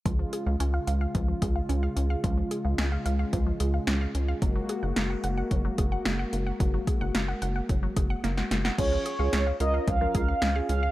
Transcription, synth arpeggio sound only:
\new Staff \with { instrumentName = "Synth arpeggio sound" } { \time 4/4 \key des \major \tempo 4 = 110 f16 f16 aes'16 f''16 des'16 f''16 f''16 f''16 f16 f16 aes'16 f''16 des'16 f''16 des'16 f''16 | f16 f16 aes'16 f''16 des'16 f''16 f''16 f''16 f16 f16 aes'16 f''16 des'16 f''16 des'16 f''16 | ges16 ges16 aes'16 ges''16 bes16 ges''16 ges''16 ges''16 ges16 ges16 aes'16 ges''16 bes16 ges''16 bes16 ges''16 | ges16 ges16 aes'16 ges''16 bes16 ges''16 ges''16 ges''16 ges16 ges16 aes'16 ges''16 bes16 ges''16 bes16 ges''16 |
f16 f16 aes'16 f''16 des'16 f''16 f''16 f''16 f16 f16 aes'16 f''16 des'16 f''16 des'16 f''16 | }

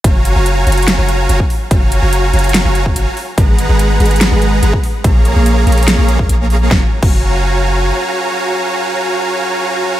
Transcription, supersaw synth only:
\new Staff \with { instrumentName = "Supersaw synth" } { \time 4/4 \key fis \major \tempo 4 = 144 <fis' cis'' eis'' gis'' ais''>8. <fis' cis'' eis'' gis'' ais''>8. <fis' cis'' eis'' gis'' ais''>8. <fis' cis'' eis'' gis'' ais''>8. <fis' cis'' eis'' gis'' ais''>16 r8. | <fis' cis'' eis'' gis'' ais''>8. <fis' cis'' eis'' gis'' ais''>8. <fis' cis'' eis'' gis'' ais''>8. <fis' cis'' eis'' gis'' ais''>8. <fis' cis'' eis'' gis'' ais''>16 r8. | <gis gis' b' fis'' ais''>8. <gis gis' b' fis'' ais''>8. <gis gis' b' fis'' ais''>8. <gis gis' b' fis'' ais''>8. <gis gis' b' fis'' ais''>16 r8. | <ais gis' cis'' eis'' ais''>8. <ais gis' cis'' eis'' ais''>8. <ais gis' cis'' eis'' ais''>8. <ais gis' cis'' eis'' ais''>8. <ais gis' cis'' eis'' ais''>4 |
<fis' cis'' eis'' gis'' ais''>16 r8 <fis' cis'' eis'' gis'' ais''>2.~ <fis' cis'' eis'' gis'' ais''>16~ | <fis' cis'' eis'' gis'' ais''>1 | }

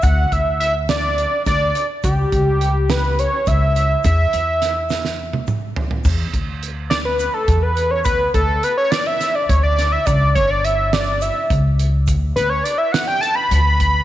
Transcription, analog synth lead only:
\new Staff \with { instrumentName = "Analog synth lead" } { \time 7/8 \key b \minor \tempo 4 = 105 fis''8 e''8 e''8 d''4 d''8. r16 | g'4. b'8 cis''8 e''4 | e''2~ e''8 r4 | r4. d''16 b'8 a'8 b'8 cis''16 |
b'8 a'8 b'16 cis''16 d''16 e''8 d''16 cis''16 d''8 e''16 | d''8 cis''16 d''16 e''8 d''8 e''8 r4 | r8 b'16 cis''16 d''16 e''16 fis''16 g''16 a''16 b''4~ b''16 | }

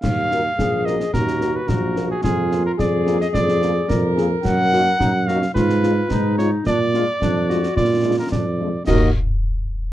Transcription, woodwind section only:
\new Staff \with { instrumentName = "Woodwind section" } { \time 2/4 \key ees \minor \tempo 4 = 109 r4 aes'4 | ges'4 ges'4 | f'4 aes'4~ | aes'4 bes'4~ |
bes'4 ees'8 ges'8 | f'4 ees'4 | d'8 f'8 d'8 ges'8 | f'4 d'8 r8 |
<ges' bes'>8 r4. | }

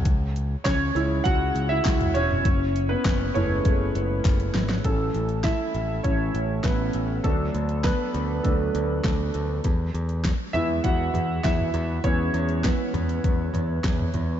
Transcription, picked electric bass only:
\new Staff \with { instrumentName = "Picked electric bass" } { \clef bass \time 4/4 \key a \major \tempo 4 = 100 cis,4 cis,8 cis,8 cis,8 cis,8 cis,8 e,,8 | fis,,4 fis,,8 fis,,8 fis,,8 fis,,8 fis,,8 gis,,8 | a,,8 a,,8. r16 a,,8 a,,8 a,,8 a,,8 a,,8 | d,8 d,8. r16 d,8 d,8 d,8 d,8 d,8 |
e,8 e,8. r16 e,8 e,8 e,8 e,8 e,8 | e,8 e,8. r16 e,8 e,8 e,8 e,8 e,8 | }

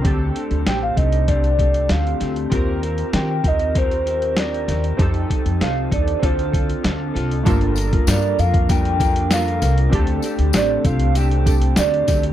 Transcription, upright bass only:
\new Staff \with { instrumentName = "Upright bass" } { \clef bass \time 4/4 \key g \minor \tempo 4 = 97 d,8 r16 d,16 a,,8 c,4. d,8 d,8 | ees,4 ees8 ees,2 ees,8 | f,8 r16 f,16 c,8 ees,8 d,4 d,8 c,8 | g,,4 g,8 f,2 c,8 |
d,8 r16 d,16 a,,8 c,4. d,8 d,8 | }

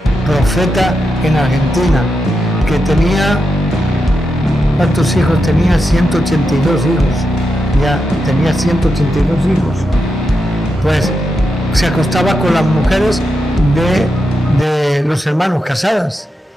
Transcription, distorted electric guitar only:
\new Staff \with { instrumentName = "Distorted electric guitar" } { \clef bass \time 4/4 \key b \minor \tempo 4 = 82 <b,, fis, b,>8 <a, e a>8 <b,, fis, b,>4. <b, fis b>8 <a, e a>8 <fis, cis fis>8 | <g, d g>4 <b,, fis, b,>8 <e, b, e>8 <d, a, d>8 <b,, fis, b,>8 <fis, cis fis>8 <g, d g>8 | <b,, fis, b,>4 <a, e a>8 <b,, fis, b,>4 <cis, gis, cis>8 <b,, fis, b,>4 | <g, d g>8 <fis, cis fis>8 <b,, fis,>8 <b,, fis, b,>8 <a, e a>8 <b,, fis,>8 <g, d g>8 <b,, fis, b,>8 |
<b,, fis, b,>4 <a, e a>8 <b,, fis, b,>4 <cis, gis, cis>8 <b,, fis, b,>4 | }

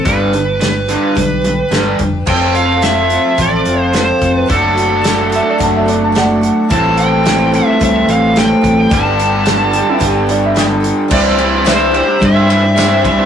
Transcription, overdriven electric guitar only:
\new Staff \with { instrumentName = "Overdriven electric guitar" } { \clef bass \time 4/4 \key c \major \tempo 4 = 109 <g, d g>8 <g, d>8 <g, d>8 <g, d g>8 <g, d>8 <g, d>8 <g, d g>8 <g, d>8 | <f c' f' a'>1 | <fis a d' a'>1 | <a, e c' e' a'>1 |
<g, d g b d' g'>1 | <c e g c' e'>8 <e g c' e'>8 <c e g c' e'>8 <e g c' e'>8. <g c' e'>16 <e g c' e'>8 <c e g c' e'>8 <e g c' e'>16 <g c' e'>16 | }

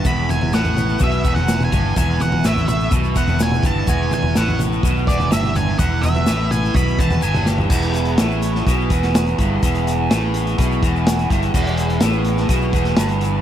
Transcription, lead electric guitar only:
\new Staff \with { instrumentName = "Lead electric guitar" } { \time 4/4 \key e \major \tempo 4 = 125 b''8 gis''8 fis''4 \tuplet 3/2 { e''4 fis''8~ fis''8 gis''4 } | gis''8 fis''8 e''8 e''8 r8 fis''8 gis''8 a''8 | gis''8 gis''8 fis''8 r4 d''8 e''8 gis''8 | fis''8 e''4 gis''8 b''8 a''8 gis''8 r8 |
r1 | r1 | r1 | }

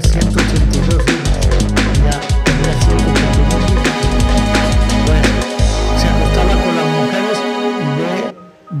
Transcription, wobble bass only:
\new Staff \with { instrumentName = "Wobble bass" } { \clef bass \time 4/4 \key gis \minor \tempo 4 = 173 r8 gis,,4. fis,,8 r4. | r8 gis,,4. r4 dis,,4 | r8 gis,,4. fis,,8 r4. | r8 gis,,4. gis,,4. r8 |
r1 | r1 | }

